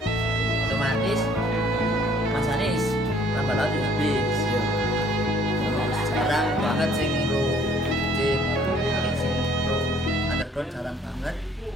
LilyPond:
<<
  \new Staff \with { instrumentName = "Violin" } { \time 4/4 \key a \lydian \tempo 4 = 69 e''4 cis''8 b'4 a'4 gis'8~ | gis'2. fis''8 dis''8~ | dis''4 e''8. cis''16 dis''8 dis''4 e''8 | }
  \new Staff \with { instrumentName = "String section" } { \time 4/4 \key a \lydian <a b cis'>2.~ <a b cis'>8 <gis fis' b'>8~ | <gis fis' b'>1 | <gis b gis'>1 | }
  \new Staff \with { instrumentName = "Grand piano" } { \time 4/4 \key a \lydian a8 e'8 a8 e'8 a8 e'8 a8 gis8 | dis'8 gis8 dis'8 gis8 dis'8 gis8 dis'8 gis8 | e8 b8 dis8 gis'4 b8 gis'8 dis8 | }
  \new Staff \with { instrumentName = "Fretless electric bass" } { \clef bass \time 4/4 \key a \lydian a,,8. a,,8. a,,8 a,,4 b,,8 gis,,8 | gis,,8. gis,,8. gis,,8 gis,,4. fis,,8 | e,,8. e,,8. e,,8 e,,2 | }
>>